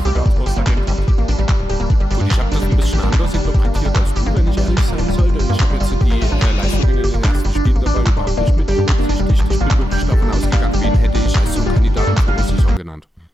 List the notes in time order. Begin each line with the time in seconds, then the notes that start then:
Already playing: G3 F4
0.05 C2 G4, open hi-hat, tambourine
0.15 C2 G3, open hi-hat, tambourine
0.26 G3 D4, kick, closed hi-hat, tambourine
0.36 G1, closed hi-hat, tambourine
0.46 G1 G4, open hi-hat, tambourine
0.56 G1 A#3, tambourine
0.67 D4, kick, clap, closed hi-hat, tambourine
0.77 G1 G3, closed hi-hat, tambourine
0.87 G1 G3, open hi-hat, tambourine
0.97 G1, closed hi-hat, tambourine
1.08 G4, kick, closed hi-hat, tambourine
1.18 A1 A#3, closed hi-hat, tambourine
1.28 A1 D4, open hi-hat, tambourine
1.39 A1 G3, closed hi-hat, tambourine
1.49 G3, kick, clap, closed hi-hat, tambourine
1.59 D1, closed hi-hat, tambourine
1.69 D1 G4, open hi-hat, tambourine
1.80 D1 A#3, tambourine
1.90 D4, kick, closed hi-hat, tambourine
2.00 G1 G3, closed hi-hat, tambourine
2.11 G1 G3, open hi-hat, tambourine
2.21 G2, closed hi-hat, tambourine
2.31 G4, kick, clap, closed hi-hat, tambourine
2.41 G1 A#3, closed hi-hat, tambourine
2.52 G1 D4, open hi-hat, tambourine
2.62 F1 G3, closed hi-hat, tambourine
2.71 G3, kick, closed hi-hat, tambourine
2.82 A1, clap, closed hi-hat, tambourine
2.92 A1 G4, open hi-hat, tambourine
3.03 A1 A#3, closed hi-hat, tambourine
3.13 D4, kick, clap, closed hi-hat, tambourine
3.24 F1 G3, closed hi-hat, tambourine
3.34 F1 G3, open hi-hat, tambourine
3.44 F1, open hi-hat, tambourine
3.54 F4 G4, kick, closed hi-hat, tambourine
3.65 G1 A#3, closed hi-hat, tambourine
3.75 G1 D4, open hi-hat, tambourine
3.85 G1 G3, closed hi-hat, tambourine
3.96 G3, kick, clap, closed hi-hat, tambourine
4.06 G1, closed hi-hat, tambourine
4.16 G1 G4, open hi-hat, tambourine
4.26 G1 A#3, closed hi-hat, tambourine
4.37 D4, kick, closed hi-hat, tambourine
4.47 A1 G3, closed hi-hat, tambourine
4.57 A1 G3, open hi-hat, tambourine
4.67 A1, closed hi-hat, tambourine
4.77 G4, kick, clap, closed hi-hat, tambourine
4.88 D1 A#3, closed hi-hat, tambourine
4.98 D1 D4, open hi-hat, tambourine
5.09 D1 G3, closed hi-hat, tambourine
5.19 G3, kick, closed hi-hat, tambourine
5.29 G1, closed hi-hat, tambourine
5.39 G1 G4, open hi-hat, tambourine
5.50 G2 A#3, closed hi-hat, tambourine
5.60 D4, kick, clap, closed hi-hat, tambourine
5.70 G1 G3, closed hi-hat, tambourine
5.80 G1 G3, open hi-hat, tambourine
5.90 F1, tambourine
6.01 G4, kick, closed hi-hat, tambourine, reverse cymbal
6.11 A1 A#3, clap, closed hi-hat, tambourine
6.21 A1 A3, open hi-hat, tambourine
6.31 A1 D4, closed hi-hat, tambourine
6.42 G4, kick, clap, closed hi-hat, tambourine
6.52 G1, closed hi-hat, tambourine
6.63 G1 G3, open hi-hat, tambourine
6.73 G1 G3, open hi-hat, tambourine
6.83 G3 D4 G4, kick, closed hi-hat, tambourine
6.93 G1, closed hi-hat, tambourine
7.04 G1 G4, open hi-hat, tambourine
7.14 G1 A#3, closed hi-hat, tambourine
7.24 D4, kick, clap, closed hi-hat, tambourine
7.35 G1 G3, closed hi-hat, tambourine
7.44 G1 G3, open hi-hat, tambourine
7.55 G1 D4, closed hi-hat, tambourine
7.65 G4, kick, closed hi-hat, tambourine
7.76 A1 A#3, closed hi-hat, tambourine
7.86 A1 D4, open hi-hat, tambourine
7.96 A1 G3, closed hi-hat, tambourine
8.06 G3, kick, clap, closed hi-hat, tambourine
8.17 D1 D4, closed hi-hat, tambourine
8.27 D1 G4, open hi-hat, tambourine
8.37 D1 A#3 D4, closed hi-hat, tambourine
8.48 D4, kick, closed hi-hat, tambourine
8.58 G1 G3, closed hi-hat, tambourine
8.68 G1 G3 G4, open hi-hat, tambourine
8.78 G2, tambourine
8.88 G4, kick, clap, closed hi-hat, tambourine
8.98 G1 A#3 D4, closed hi-hat, tambourine
9.09 G1 D4, open hi-hat, tambourine
9.19 F1 G3, closed hi-hat, tambourine
9.29 G3, kick, closed hi-hat, tambourine
9.40 A1, clap, closed hi-hat, tambourine
9.50 A1 G4, open hi-hat, tambourine
9.60 A1 A#3 F4, tambourine
9.70 D4, kick, clap, closed hi-hat, tambourine
9.81 F1 G3, closed hi-hat, tambourine
9.91 F1 G3 G4, open hi-hat, tambourine
10.01 F1, open hi-hat, tambourine
10.12 G4 A4, kick, closed hi-hat, tambourine
10.22 G1 A#3, closed hi-hat, tambourine
10.32 G1 D4, open hi-hat, tambourine
10.43 G1 G3, closed hi-hat, tambourine
10.53 G3 F4, kick, clap, closed hi-hat, tambourine
10.63 G1, closed hi-hat, tambourine
10.73 G1 G4, open hi-hat, tambourine
10.84 G1 A#3 D4, closed hi-hat, tambourine
10.94 D4, kick, closed hi-hat, tambourine
11.04 A1 G3, closed hi-hat, tambourine
11.15 A1 G3 D4, open hi-hat, tambourine
11.25 A1, closed hi-hat, tambourine
11.35 G4, kick, clap, closed hi-hat, tambourine
11.45 D1 A#3 D#4, closed hi-hat, tambourine
11.56 D1 D4, open hi-hat, tambourine
11.66 D1 G3 F4, closed hi-hat, tambourine
11.76 G3, kick, closed hi-hat, tambourine
11.87 G1, closed hi-hat, tambourine
11.97 G1 G4 A4, open hi-hat, tambourine
12.07 G2 A#3, closed hi-hat, tambourine
12.17 D4, kick, clap, closed hi-hat, tambourine
12.27 G1 G3 F4, closed hi-hat, tambourine
12.38 G1 G3, open hi-hat, tambourine
12.48 F1, closed hi-hat, tambourine
12.58 G4, kick, closed hi-hat, tambourine
12.69 A1 A#3, clap, closed hi-hat, tambourine